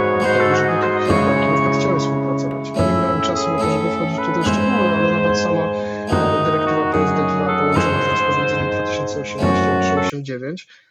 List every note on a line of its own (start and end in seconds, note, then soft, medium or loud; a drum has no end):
0.00 0.21 G#2 medium
0.00 0.25 G#2 medium
0.00 0.20 C#4 medium
0.00 0.20 D#4 medium
0.00 0.22 F#4 medium
0.00 0.24 F#4 medium
0.00 0.23 C#5 medium
0.00 0.25 C#5 medium
0.20 1.04 G#3 medium
0.20 1.05 D#4 medium
0.20 1.06 F#4 medium
0.20 0.38 C5 medium
0.24 1.05 G#2 medium
0.24 1.08 G#2 medium
0.24 1.11 F#4 medium
0.24 0.42 C5 loud
0.40 0.46 A4 medium
0.40 0.55 A4 medium
0.53 0.59 F#4 medium
0.53 0.68 F#4 medium
0.67 0.81 G#4 medium
0.67 0.84 G#4 medium
0.81 0.88 C5 medium
0.81 0.96 C5 medium
0.81 frame drum medium
0.96 1.09 D#5 medium
0.96 1.12 D#5 medium
1.05 2.47 C#3 medium
1.05 2.46 C#3 medium
1.05 2.73 G#3 soft
1.05 2.73 C#4 soft
1.05 2.74 E4 soft
1.10 2.50 E4 medium
1.10 1.93 C#5 medium
1.10 1.95 C#5 medium
1.10 frame drum medium
2.51 frame drum soft
2.74 4.41 A2 soft
2.74 4.41 A2 medium
2.74 3.57 A3 soft
2.74 3.58 C#4 soft
2.74 3.59 E4 soft
2.79 3.58 C#4 medium
2.79 3.31 E4 medium
2.79 3.59 E5 medium
2.79 frame drum medium
3.35 3.64 G#4 medium
3.58 4.41 A3 soft
3.58 4.41 C#4 soft
3.58 4.42 E4 soft
3.58 4.19 A4 medium
3.63 4.48 C#4 medium
3.63 4.47 E5 medium
3.63 frame drum soft
4.18 4.46 B4 medium
4.42 6.07 G#2 medium
4.42 6.07 G#2 soft
4.42 6.05 G#3 soft
4.42 6.05 D#4 soft
4.42 6.06 G#4 soft
4.42 6.11 G#5 medium
4.46 6.11 D#4 medium
4.46 5.81 C5 medium
4.46 frame drum medium
5.29 frame drum soft
6.08 6.92 D#3 medium
6.08 6.89 D#3 soft
6.08 7.71 A3 soft
6.08 7.71 D#4 soft
6.08 6.62 D#4 medium
6.08 7.72 F#4 soft
6.12 7.74 D#4 medium
6.12 7.74 F#5 medium
6.12 frame drum medium
6.66 6.92 F#4 medium
6.93 7.72 F#2 soft
6.93 7.75 F#2 medium
6.93 7.47 G#4 medium
6.93 frame drum soft
7.48 7.78 A4 medium
7.73 9.10 G#2 soft
7.73 9.36 G#3 soft
7.73 9.36 D#4 soft
7.73 9.11 D#4 medium
7.73 9.14 C5 loud
7.73 9.11 G#5 medium
7.73 frame drum medium
7.77 9.11 G#2 medium
8.60 frame drum soft
9.38 10.10 F#2 medium
9.38 10.10 A3 medium
9.38 10.10 C#4 soft
9.38 10.10 C#4 medium
9.38 10.10 F#4 soft
9.38 9.93 F#4 medium
9.42 10.10 F#2 medium
9.42 10.10 A5 medium
9.42 frame drum medium
9.97 10.10 A4 medium